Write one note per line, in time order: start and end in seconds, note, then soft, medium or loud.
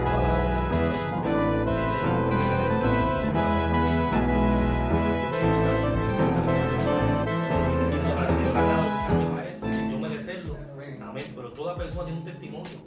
0.00 0.67 B1 medium
0.00 0.67 B2 medium
0.00 0.66 E3 medium
0.00 0.66 G#3 medium
0.00 0.67 B3 medium
0.00 0.15 G#4 medium
0.00 0.68 G#4 medium
0.05 0.70 B4 medium
0.05 0.71 E5 medium
0.05 0.74 G#5 medium
0.70 0.93 E2 medium
0.70 0.94 E2 medium
0.70 0.93 E3 medium
0.70 1.08 E3 medium
0.70 0.93 G#3 medium
0.70 0.93 B3 medium
0.70 0.93 G#4 medium
0.70 1.21 G#4 medium
0.70 1.21 B4 medium
0.70 1.09 E5 medium
0.97 1.24 G1 medium
1.04 1.11 F#1 soft
1.11 1.18 G1 medium
1.11 1.17 F3 medium
1.11 1.18 F5 medium
1.17 1.24 G#1 medium
1.22 2.00 A1 medium
1.22 2.00 A2 medium
1.22 1.62 D3 medium
1.22 1.99 E3 medium
1.22 1.99 A3 medium
1.22 2.00 C4 medium
1.22 2.01 A4 medium
1.22 1.65 B4 medium
1.22 1.62 D5 medium
1.65 2.01 E3 medium
1.65 2.29 B4 medium
1.65 2.28 C5 medium
1.65 2.06 E5 medium
2.01 2.78 E1 medium
2.01 2.78 E2 medium
2.01 2.77 E3 medium
2.01 2.16 F3 medium
2.01 2.78 A3 medium
2.01 2.78 C4 medium
2.06 2.79 A4 medium
2.06 2.17 F5 medium
2.30 2.66 G3 medium
2.30 3.30 B4 medium
2.30 3.30 C5 medium
2.30 2.67 G5 loud
2.69 2.81 A3 medium
2.69 2.82 A5 medium
2.82 3.04 A1 medium
2.82 3.04 A2 medium
2.82 3.04 E3 medium
2.82 3.04 B3 medium
2.82 3.19 B3 medium
2.82 3.04 C4 medium
2.82 3.04 A4 medium
2.82 3.31 E5 medium
2.82 3.19 B5 loud
3.08 3.33 D2 medium
3.15 3.21 C#2 medium
3.22 3.28 D2 medium
3.22 3.27 A3 medium
3.22 3.28 A5 medium
3.28 3.34 D#2 medium
3.32 4.08 E2 loud
3.32 4.09 E2 medium
3.32 4.09 E3 medium
3.32 4.08 G#3 medium
3.32 3.71 G#3 medium
3.32 4.09 B3 medium
3.32 4.26 B4 medium
3.32 3.72 E5 medium
3.32 3.71 G#5 loud
3.36 4.10 G#4 medium
3.73 4.10 B3 medium
3.73 4.26 E5 medium
3.73 4.26 G#5 medium
3.73 4.10 B5 loud
4.10 4.86 B1 medium
4.10 4.87 B1 medium
4.10 4.87 B2 loud
4.10 4.85 E3 medium
4.10 4.86 G#3 medium
4.10 4.19 A3 medium
4.10 4.87 B3 medium
4.10 4.87 G#4 medium
4.10 4.19 A5 loud
4.27 4.87 G#3 medium
4.27 4.91 B4 medium
4.27 4.91 E5 medium
4.27 4.87 G#5 medium
4.90 5.12 E2 loud
4.90 5.12 E2 medium
4.90 5.12 E3 medium
4.90 5.12 G#3 medium
4.90 5.26 G#3 medium
4.90 5.12 B3 medium
4.90 5.12 G#4 medium
4.90 5.39 B4 medium
4.90 5.31 E5 medium
4.90 5.27 G#5 loud
5.31 5.78 E3 medium
5.31 6.29 A4 medium
5.31 6.29 C5 medium
5.31 5.83 E5 loud
5.40 6.15 A1 medium
5.40 6.15 A1 loud
5.40 6.15 A2 medium
5.40 6.14 E3 medium
5.40 6.15 A3 medium
5.40 6.16 C4 medium
5.40 6.16 A4 medium
5.82 5.93 D3 medium
5.82 5.94 D5 medium
5.95 6.00 E3 medium
5.95 6.02 E5 loud
6.08 6.31 G3 medium
6.08 6.34 G5 medium
6.17 6.94 E1 loud
6.17 6.94 E2 loud
6.17 6.93 E3 medium
6.17 6.93 A3 medium
6.17 6.94 C4 medium
6.17 6.95 A4 medium
6.33 6.39 F3 medium
6.33 6.40 F5 medium
6.47 6.77 E3 medium
6.47 6.84 A4 medium
6.47 7.25 C5 medium
6.47 6.77 E5 loud
6.78 6.85 E3 medium
6.78 6.85 E5 medium
6.86 7.22 D3 medium
6.86 7.24 A4 medium
6.86 7.22 D5 loud
6.98 7.20 A1 medium
6.98 7.20 A2 medium
6.98 7.20 E3 medium
6.98 7.20 A3 medium
6.98 7.20 C4 medium
6.98 7.20 A4 medium
7.25 7.61 E3 medium
7.25 8.25 A4 medium
7.25 7.63 C5 medium
7.25 7.65 E5 medium
7.50 8.24 E2 medium
7.50 8.24 E3 medium
7.50 8.24 A3 medium
7.50 8.25 C4 medium
7.50 8.26 A4 medium
7.64 7.88 C3 medium
7.64 7.88 C5 medium
7.91 7.96 D3 medium
7.91 7.97 D5 medium
8.04 8.09 E3 medium
8.04 8.09 E5 medium
8.16 8.28 F3 medium
8.16 8.29 F5 medium
8.28 8.50 E2 loud
8.28 8.51 E2 loud
8.28 8.51 E3 loud
8.28 8.51 A3 medium
8.28 8.51 C4 medium
8.28 8.51 A4 medium
8.42 8.48 G3 medium
8.42 8.50 G5 medium
8.54 8.77 E2 loud
8.54 8.78 E2 medium
8.54 8.78 E3 medium
8.54 8.77 G#3 medium
8.54 9.05 G#3 medium
8.54 8.77 B3 medium
8.54 8.78 G#4 medium
8.54 9.07 B4 medium
8.54 9.07 E5 medium
8.54 9.07 G#5 medium
9.08 9.31 E2 medium
9.08 9.32 E2 medium
9.08 9.31 E3 medium
9.08 9.31 B3 medium
9.08 9.31 D4 medium
9.08 9.32 G#4 medium
9.62 9.84 A1 soft
9.62 9.85 A1 medium
9.62 9.87 A3 medium
9.62 9.84 C4 soft
9.62 9.84 E4 soft
9.62 9.84 A4 medium
9.62 9.88 A5 medium